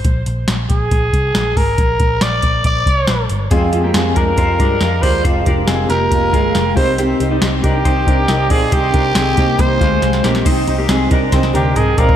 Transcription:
<<
  \new Staff \with { instrumentName = "Trumpet" } { \time 4/4 \key c \minor \tempo 4 = 138 r4. aes'2 bes'8~ | bes'4 d''4 d''4. r8 | r4. bes'2 c''8 | r4. bes'2 c''8 |
r4. g'2 aes'8 | g'2 c''4. r8 | r2 r8 g'8 aes'8 bes'8 | }
  \new Staff \with { instrumentName = "Clean electric guitar" } { \time 4/4 \key c \minor r1 | r1 | <c' aes'>8. <bes g'>16 <c' aes'>8 <d' bes'>8 <f' c''>8 <d' bes'>8 <f' bes'>8 <f' d''>8 | <f' c''>8 <d' bes'>8 <c' aes'>8 <bes g'>4 <aes f'>4 <c' g'>8 |
<c' g'>8. <g ees'>16 <c' g'>8 <d' bes'>8 <ees' c''>8 <d' bes'>8 <ees' bes'>8 <f' d''>8 | <ees' c''>8 <d' bes'>8 <c' aes'>8 <bes g'>4 <aes f'>4 <bes g'>8 | <ees' c''>8. <bes g'>16 <c' aes'>8 <d' bes'>8 <ees' c''>8 <d' bes'>8 <ees' bes'>8 <f' d''>8 | }
  \new Staff \with { instrumentName = "Steel-string acoustic guitar" } { \time 4/4 \key c \minor r1 | r1 | <f, c f aes f' g'>8 <f aes f' g'>8 <f aes f' g'>8 <f aes f' g'>8 <f, c f aes f' g'>8 <f aes f' g'>8 <f aes f' g'>8 <f aes f' g'>8 | <f, c f aes f' g'>8 <f aes f' g'>8 <f aes f' g'>8 <f aes f' g'>8 <f, c f aes f' g'>8 <f aes f' g'>8 <f aes f' g'>8 <c' ees' g'>8 |
<c ees c' ees' g'>8 <c' ees' g'>8 <ees c' ees' g'>8 <c' ees' g'>8 <c ees c' ees' g'>8 <c' ees' g'>8 <ees c' ees' g'>8 <c' ees' g'>8 | <c ees c' ees' g'>8 <c' ees' g'>8 <ees c' ees' g'>8 <c' ees' g'>8 <c ees c' ees' g'>8 <c' ees' g'>8 <ees c' ees' g'>8 <c' ees' g'>8 | <c ees c' ees' g'>8 <c' ees' g'>8 <ees c' ees' g'>8 <c' ees' g'>8 <c ees c' ees' g'>8 <c' ees' g'>8 <ees c' ees' g'>8 <c' ees' g'>8 | }
  \new Staff \with { instrumentName = "Picked electric bass" } { \clef bass \time 4/4 \key c \minor bes,,8 bes,,8 bes,,8 bes,,8 bes,,8 c,8 bes,,8 aes,,8 | bes,,8 bes,,8 bes,,8 bes,,8 bes,,8 c,8 bes,,8 g,,8 | f,8 f,8 f,8 f,8 f,8 g,8 f,8 ees,8 | f,,8 f,,8 f,,8 f,,8 f,,8 g,,8 f,,8 c,8~ |
c,8 c,8 c,8 c,8 c,8 c,8 c,8 bes,,8 | c,8 c,8 c,8 c,8 c,8 d,8 c,8 bes,,8 | c,8 c,8 c,8 c,8 c,8 d,8 c,8 bes,,8 | }
  \new DrumStaff \with { instrumentName = "Drums" } \drummode { \time 4/4 <hh bd>8 hh8 <hh sn>8 <hh bd>8 <hh bd>8 <hh bd>8 <hh sn>8 <hho bd>8 | <hh bd>8 <hh bd>8 <hh sn>8 <hh bd>8 <hh bd>8 <hh bd>8 <hh sn>8 hh8 | <hh bd>8 hh8 <hh sn>8 <hh bd>8 <hh bd>8 <hh bd>8 <hh sn>8 <hho bd>8 | <hh bd>8 <hh bd>8 <hh sn>8 hh8 <hh bd>8 <hh bd>8 <hh sn>8 <hho bd>8 |
hh8 hh8 <hh sn>8 <hh bd>8 <hh bd>8 <hh bd>8 <hh sn>8 <hho bd>8 | <hh bd>8 <hh bd>8 <hh sn>8 <hh bd>8 <hh bd>8 <hh bd>8 <hh sn>16 sn16 <hh sn>16 sn16 | <cymc hh bd>8 hh8 <hh sn>8 <hh bd>8 <hh bd sn>16 sn16 <hh tommh>16 tommh16 <hh toml>8 <hh tomfh>16 tomfh16 | }
>>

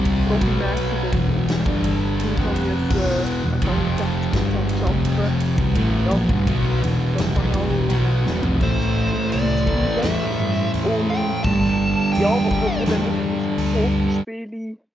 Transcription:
<<
  \new Staff \with { instrumentName = "Lead electric guitar" } { \time 4/4 \key e \minor \tempo 4 = 84 r1 | r1 | r1 | c''4 d''4 e''4 r8 g''8 |
a''4 g''4 r2 | }
  \new Staff \with { instrumentName = "Tonewheel organ" } { \time 4/4 \key e \minor <e fis'>8 b'4 e8. <g d' a'>4 <b fis''>8.~ | <b fis''>4 <f c' g'>4 <e b fis'>8. <f c' g'>4 <e b fis'>16~ | <e b fis'>1 | <a e' c''>1 |
<g d' a'>1 | }
  \new Staff \with { instrumentName = "Distorted electric guitar" } { \clef bass \time 4/4 \key e \minor <c g c'>8 <b, fis b>4 <e, b, e>8. <g, d g>4 <f, c f>8. | <e, b, e>8. <e, b,>16 <f, c f>4 <g, d g>8. <f, c f>4 <c g>16 | <a, e a>8 <ais, f>16 <g, d>16 <b, fis b>8 <e, b, e>8 <f, c>16 <b, fis>16 <e, b, e>8 <b, fis b>8 <e, b,>16 <f, c>16 | <a, e a>4. <a, e a>2~ <a, e a>8 |
<g, d g>4. <g, d g>2~ <g, d g>8 | }
  \new Staff \with { instrumentName = "Fingered electric bass" } { \clef bass \time 4/4 \key e \minor c,8 b,,4 e,,8. g,,4 f,,8. | e,,8. e,,16 f,,4 g,,8. f,,4 c,16 | a,,8 ais,,16 g,,16 b,,8 e,,8 f,,16 b,,16 e,,8 b,,8 e,,16 f,,16 | a,,4 c,4 e,8 g,8 e,4 |
g,,4 e,4 e,4 d,4 | }
  \new DrumStaff \with { instrumentName = "Drums" } \drummode { \time 4/4 <bd cymr>8 <bd cymr>8 cymr8 <bd cymr>8 <cymr sn>16 bd16 cymr8 cymr16 <bd sn>16 cymr8 | <cymc bd>8 cymr8 <bd cymr>8 cymr8 <bd cymr sn>8 cymr16 bd16 cymr16 sn16 cymr16 bd16 | <bd cymr>8 cymr16 bd16 <bd cymr>8 cymr8 <cymr sn>16 bd16 <bd cymr>8 cymr8 sn16 tomfh16 | <cymc bd>16 sn8. cymc8 bd8 <cymc sn>4 cymc4 |
<cymc bd>16 sn8. cymc8 bd8 <cymc sn>4 cymc4 | }
>>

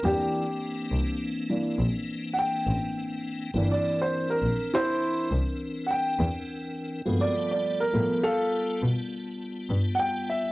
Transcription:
<<
  \new Staff \with { instrumentName = "Grand piano" } { \time 12/8 \key c \major \tempo 4. = 68 g'2 r2 <fis'' g''>2~ | <fis'' g''>16 d''8 c''8 bes'8. <e' c''>4 r4 <fis'' g''>2~ | <fis'' g''>16 d''8 d''8 bes'8. <a' f''>4 r2 <fis'' g''>8 e''8 | }
  \new Staff \with { instrumentName = "Grand piano" } { \time 12/8 \key c \major <e bes d'>8 r2 <e bes d'>8 r2. | <e bes d'>4. r1 r8 | <f a b>4. <f a b>8 r1 | }
  \new Staff \with { instrumentName = "Tonewheel organ" } { \time 12/8 \key c \major <e bes c' d'>1. | <e c' d' bes'>1. | <aes c' fis' bes'>8 <g b f' a''>1~ <g b f' a''>4. | }
  \new Staff \with { instrumentName = "Double bass" } { \clef bass \time 12/8 \key c \major e,4. c,4. bes,,4. a,,4. | g,,4. bes,,4. c,4. e,4. | g,4. a,4. b,4. g,4. | }
>>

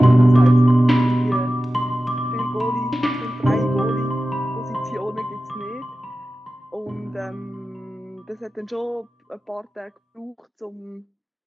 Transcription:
<<
  \new Staff \with { instrumentName = "Celesta" } { \time 4/4 \key g \phrygian \tempo 4 = 140 c'''8. d'''16 d'''8 c'''8 b''4 d'''4 | c'''8. d'''16 d'''8 c'''8 b''4 d'''4 | c'''8. d'''16 d'''8 c'''8 b''4 c'''4 | c'''8. d'''16 d'''8 c'''8 b''4 c'''4 |
c'''8. d'''16 d'''8 c'''8 b''4 d'''4 | c'''8. d'''16 d'''8 c'''8 b''4 d'''4 | }
  \new Staff \with { instrumentName = "Grand piano" } { \time 4/4 \key g \phrygian <b, g b d'>1~ | <b, g b d'>1 | <c g ees' c''>1~ | <c g ees' c''>1 |
<b, g b d'>1~ | <b, g b d'>1 | }
  \new DrumStaff \with { instrumentName = "Drums" } \drummode { \time 4/4 hh8. hh16 hh4 <hc hh sn>16 hh16 hh8 r8. hh16 | hh8. hh16 r4 hh8. <hh sn>16 <hc sn>16 hh16 hh8 | r4 r4 r4 r4 | r4 r4 r4 r4 |
r4 r4 r4 r4 | r4 r4 r4 r4 | }
>>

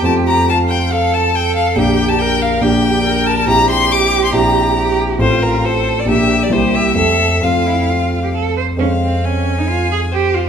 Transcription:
<<
  \new Staff \with { instrumentName = "Violin" } { \time 4/4 \key f \major \tempo 4 = 138 a''8 bes''8 a''8 g''8 f''8 a''8 g''8 f''8 | g''8. a''16 g''8 f''8 g''4. a''8 | bes''8 c'''8 d'''8. c'''16 bes''4. r8 | c''8 bes'8 c''8. d''16 e''8. d''16 c''8 e''8 |
e''4 f''2 r4 | \key f \minor f''4 aes''2 c''4 | }
  \new Staff \with { instrumentName = "Cello" } { \time 4/4 \key f \major g'4 f'4 a'4 a'4 | g'4 bes'4 g'4 bes'4 | g'2. g'4 | f'4 a'4 g'4 g'4 |
a'4 f'8 e'8 f'8. g'16 a'8 c''8 | \key f \minor des'8 c'8 des'8. ees'16 f'8 aes'8 g'8 f'16 r16 | }
  \new Staff \with { instrumentName = "Grand piano" } { \time 4/4 \key f \major <f, a c' f'>1 | <bes,, bes d' g'>2 <bes,, bes d' g'>2 | <bes,, c' e' g'>2 <bes,, c' e' g'>2 | <a,, c' f' a'>2 <bes,, bes d' g'>4 <c, bes e' g'>4 |
<f, a c' a'>4 <f, a c' a'>2. | \key f \minor <f, aes c' c''>1 | }
>>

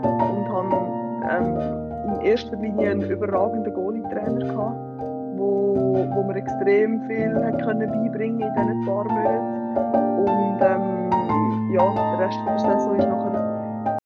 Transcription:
<<
  \new Staff \with { instrumentName = "Felt piano" } { \time 4/4 \key c \dorian \tempo 4 = 86 << { a''16 bes''8. bes''8. g''16 f''16 ees''8 f''16 g''8. r16 | d''8. f''4 g''16 ees''16 f''16 g''8 g''8. r16 | e''16 f''16 g''8 g''4 e''16 f''16 f''8 e''8. g''16 | bes''8. a''16 g''8. f''16 g''8 a''8 g''8. bes''16 |
c'''8. bes''16 a''8. g''16 a''8 f''8 ees''8. g''16 | } \\ { <d'' f''>16 <d'' f''>8. <d'' f''>4 <bes' c''>4 <bes' c''>4 | <f' bes'>8. <bes' d''>4~ <bes' d''>16 <g' bes'>4 <bes' ees''>4 | c''16 d''16 e''8 e''4 c''16 d''16 d''8 c''8. e''16 | g''8. f''16 d''8. d''16 d''8 f''8 d''8. g''16 |
a''8. g''16 ees''8. ees''16 ees''8 d''8 c''8. ees''16 | } >> }
  \new Staff \with { instrumentName = "Felt piano" } { \clef bass \time 4/4 \key c \dorian bes,2 ees,2 | g,2 c2 | c2 <e bes c'>2 | bes,2 <bes d' g'>2 |
a,2 <a c' g'>2 | }
>>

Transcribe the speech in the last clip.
und habe ähm, in erster Linie einen überragenden Goalie-Trainer gehabt, wo, wo mir extrem viel hat können beibringen in diesen paar Monaten. Und ähm, ja, der Rest von der Saison ist nachher